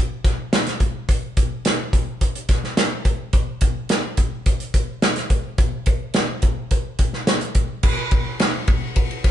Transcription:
0.25 kick, snare, closed hi-hat
0.53 snare, closed hi-hat
0.67 snare, closed hi-hat
0.80 kick, closed hi-hat
1.09 kick, closed hi-hat
1.37 kick, closed hi-hat
1.65 snare, closed hi-hat
1.93 kick, closed hi-hat
2.21 kick, closed hi-hat
2.35 closed hi-hat
2.49 kick, snare, closed hi-hat
2.64 snare
2.77 snare, closed hi-hat
3.05 kick, closed hi-hat
3.33 kick, closed hi-hat
3.61 kick, closed hi-hat
3.89 snare, closed hi-hat
4.17 kick, closed hi-hat
4.46 kick, closed hi-hat
4.60 closed hi-hat
4.74 kick, closed hi-hat
5.02 snare, closed hi-hat
5.16 snare, closed hi-hat
5.30 kick, closed hi-hat
5.58 kick, closed hi-hat
5.86 kick, closed hi-hat
6.14 snare, closed hi-hat
6.42 kick, closed hi-hat
6.71 kick, closed hi-hat
6.99 kick, closed hi-hat
7.13 snare
7.27 snare, closed hi-hat
7.41 closed hi-hat
7.55 kick, closed hi-hat
7.83 kick, crash
8.11 kick, ride
8.40 snare, ride
8.68 kick, ride
8.96 kick, ride
9.11 ride
9.24 kick, snare, ride

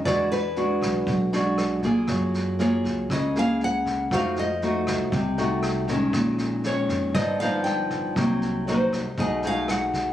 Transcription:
0.05 E2 E3 G#3 D4 F#4 D5, kick, cross-stick, snare
0.32 B4, snare
0.56 G#3 D4 F#4, snare
0.81 B1, kick, cross-stick, snare
1.07 B1 B2, kick, snare
1.33 G#3 D4 F#4, snare
1.58 cross-stick, snare
1.83 A#3 F4 G#4, kick, snare
2.07 F#2 F#3, kick, cross-stick, snare
2.34 snare
2.59 A#3 F4 G#4 C#5, snare
2.85 C#2, kick, snare
3.10 C#2 C#3 D#5, kick, cross-stick, snare
3.36 A#3 G#4 F5, snare
3.61 F#5, snare
3.86 kick, snare
4.11 F2 F3 A3 D#4 F#4 F5, kick, cross-stick, snare
4.36 D#5, snare
4.62 A3 D#4 F#4, snare
4.87 C2, kick, cross-stick, snare
5.12 C2 C3, kick, snare
5.38 A3 D#4 F#4, snare
5.62 cross-stick, snare
5.88 D#3 G#3 C#4, kick, snare
6.13 A#1 A#2, kick, cross-stick, snare
6.38 snare
6.63 D#3 G#3 C#4 C#5, snare
6.89 F2, kick, snare
7.15 G1 G2 F3 B3 D#4 D#5, kick, cross-stick, snare
7.40 F3 B3 D#4 F5, snare
7.64 G5, snare
7.90 kick, snare
8.16 C2 C3 F#3 A#3 D#4, kick, cross-stick, snare
8.42 snare
8.67 F#3 A#3 D#4 C5, snare
8.92 C2, kick, cross-stick, snare
9.17 B1 B2 A3 D#4 G#4 D#5, kick, snare
9.42 A3 D#4 G#4, snare
9.47 F5
9.68 F#5, cross-stick, snare
9.94 kick, snare

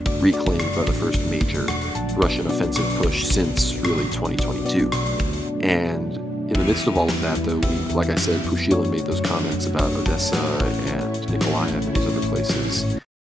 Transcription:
Already playing: D4
0.05 F#1 F#3 A3 D4 F#4 D5, kick, closed hi-hat
0.19 closed hi-hat
0.32 A3 D4 F#4 D5, closed hi-hat
0.46 F#1, kick, closed hi-hat
0.60 F#1, cross-stick, closed hi-hat
0.73 closed hi-hat
0.87 A1, kick, closed hi-hat
1.00 closed hi-hat
1.14 F#1, kick, closed hi-hat
1.28 closed hi-hat
1.41 F#1, kick, closed hi-hat
1.54 closed hi-hat
1.68 E1 F#5, cross-stick, closed hi-hat
1.81 closed hi-hat
1.95 A#1 A5, closed hi-hat
2.09 closed hi-hat
2.21 B1 B2 B3 D4 F#4 D5, kick, closed hi-hat
2.36 closed hi-hat
2.48 B3 D4 F#4 D5, closed hi-hat
2.63 B1, closed hi-hat
2.76 B1, cross-stick, closed hi-hat
2.90 closed hi-hat
3.03 D2, kick, closed hi-hat
3.17 closed hi-hat
3.30 B1, kick, closed hi-hat
3.44 closed hi-hat
3.57 B1, kick, closed hi-hat
3.71 closed hi-hat
3.84 A1, cross-stick, closed hi-hat
3.98 closed hi-hat
4.11 A#1, closed hi-hat
4.25 closed hi-hat
4.38 B1 B2 A3 B3 D4 F#4 D5, kick, closed hi-hat
4.52 closed hi-hat
4.65 B3 D4 F#4 D5, closed hi-hat
4.79 B1, closed hi-hat
4.92 B1, cross-stick, closed hi-hat
5.06 closed hi-hat
5.19 D2, kick, closed hi-hat
5.33 closed hi-hat
6.54 E2 E3 G3 B3 E4 G4 E5, kick, crash
6.68 closed hi-hat
6.82 closed hi-hat
6.95 E2, closed hi-hat
7.08 E2, snare
7.22 closed hi-hat
7.35 E2, closed hi-hat
7.49 closed hi-hat
7.62 E2 B3 E4 G4 E5, kick, closed hi-hat
7.76 closed hi-hat
7.90 E2, closed hi-hat
8.03 closed hi-hat
8.17 F#2, snare
8.30 closed hi-hat
8.44 F2, open hi-hat
8.57 closed hi-hat
8.70 F#2 D3 F#3 A3 D4 F#4 C#5, closed hi-hat
8.85 closed hi-hat
8.98 closed hi-hat
9.12 F#2, closed hi-hat
9.25 F#2, snare
9.39 closed hi-hat
9.52 F#2, closed hi-hat
9.65 closed hi-hat
9.79 F#2 A3 D4 F#4 C#5, kick, closed hi-hat
9.93 closed hi-hat
10.06 F#2 A5, kick, closed hi-hat
10.20 closed hi-hat
10.33 A2 F#5, snare
10.46 closed hi-hat
10.60 A1 A2 A3 C#4 E4 C#5, kick, open hi-hat
10.74 closed hi-hat
10.87 closed hi-hat
11.01 closed hi-hat
11.14 closed hi-hat
11.28 A1, closed hi-hat
11.41 snare
11.55 closed hi-hat
11.68 A1, closed hi-hat
11.82 closed hi-hat
11.95 A1 A3 C#4 E4 C#5, kick, closed hi-hat
12.09 closed hi-hat
12.22 A1, closed hi-hat
12.36 closed hi-hat
12.49 A1, snare
12.63 closed hi-hat
12.76 G#1 A2 F#4, open hi-hat
12.90 closed hi-hat

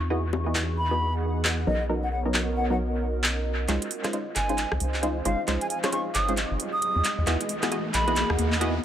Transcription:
Already playing: E2 E3 B3 D#4 F#4 G#4 C#6
0.10 B3 E4 F#4 G#4 D#5
0.33 high bongo
0.43 B3 E4 F#4 G#4 D#5
0.55 B3 E4 F#4 G#4 D#5, clap
0.70 D#5 F#5
0.78 B5
0.91 B3 E4 F#4 G#4 D#5
1.45 B3 E4 F#4 G#4 D#5, clap
1.67 B1 F#3 B3 C#4 D#4 F#4 A#4 D#5
1.80 A#4 C#5
1.89 F#3 B3 C#4 D#4 A#4
2.03 F#5
2.12 F#5
2.25 F#3 B3 C#4 D#4 A#4
2.34 F#3 B3 C#4 D#4 A#4, clap
2.57 F#5
2.70 F#3 B3 C#4 D#4 A#4 F#5
3.24 clap
3.68 C#2 G#3 C4 C#4 D#4 F4 G#4 C5, clap, closed hi-hat, riser
3.82 closed hi-hat
3.91 open hi-hat
4.04 G#3 C#4 D#4 F4 C5, cross-stick, clap, closed hi-hat
4.13 G#3 C#4 D#4 F4 C5, closed hi-hat
4.34 G#1 C5 G#5, clap, open hi-hat
4.49 G#3 C#4 D#4 F4 C5, closed hi-hat
4.58 clap, closed hi-hat
4.65 F5
4.72 C#2, cross-stick
4.80 C#2, open hi-hat
4.94 clap
5.03 G#3 C#4 D#4 F4 C5, closed hi-hat
5.25 G#1 G#3 C#4 D#4 F4 C5 F5, open hi-hat
5.48 C#2 G#3 C#4 D#4 F4 C5, clap, closed hi-hat
5.61 G#5, closed hi-hat
5.70 G#5, open hi-hat
5.83 G#3 C#4 D#4 F4 C5 C#6, cross-stick, clap, closed hi-hat
5.92 G#3 C#4 D#4 F4 C5 C#6, closed hi-hat
6.14 G#1 D#6, clap, open hi-hat
6.29 G#3 C#4 D#4 F4 C5, closed hi-hat
6.37 clap, closed hi-hat
6.51 G#1
6.60 open hi-hat
6.73 D#6
6.82 closed hi-hat
6.96 F2
7.04 E3 B3 D#4 F#4, clap, open hi-hat
7.18 E2
7.27 E2 B3 E4 F#4 G#4 D#5, clap, closed hi-hat
7.41 closed hi-hat
7.49 open hi-hat
7.54 G#4
7.63 B3 E4 F#4 G#4 D#5, cross-stick, clap, closed hi-hat
7.72 B3 E4 F#4 G#4 D#5, closed hi-hat
7.87 F#5
7.94 B1 B5, clap, open hi-hat
8.07 B3 E4 F#4 G#4 D#5, closed hi-hat
8.16 clap, closed hi-hat
8.30 E2, cross-stick
8.39 E2, open hi-hat
8.52 clap
8.61 B3 E4 F#4 G#4 D#5, closed hi-hat

